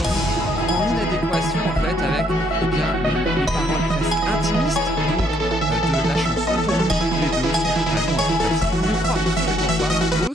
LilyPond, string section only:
\new Staff \with { instrumentName = "String section" } { \time 4/4 \key e \major \tempo 4 = 140 <e b dis' gis'>8 <e b dis' gis'>8 r16 <e b dis' gis'>8 <e b dis' gis'>8 <e b dis' gis'>8 r16 <e b dis' gis'>8 <e b dis' gis'>8 | <e a cis' fis'>8 <e a cis' fis'>8 r16 <e a cis' fis'>8 <e a cis' fis'>8 <e a cis' fis'>8 r16 <e a cis' fis'>8 <e a cis' fis'>8 | <e b dis' gis'>8 <e b dis' gis'>8 r16 <e b dis' gis'>8 <e b dis' gis'>8 <e b dis' gis'>8 r16 <e b dis' gis'>8 <e b dis' gis'>8 | <e b cis' a'>8 <e b cis' a'>8 r16 <e b cis' a'>8 <e b cis' a'>8 <e b cis' a'>8 r16 <e b cis' a'>8 <e b cis' a'>8 |
<e b dis' gis'>8 <e b dis' gis'>8 r16 <e b dis' gis'>8 <e b dis' gis'>8 <e b dis' gis'>8 r16 <e b dis' gis'>8 <e b dis' gis'>8 | <e a cis' fis'>8 <e a cis' fis'>8 r16 <e a cis' fis'>8 <e a cis' fis'>8 <e a cis' fis'>8 r16 <e a cis' fis'>8 <e a cis' fis'>8 | }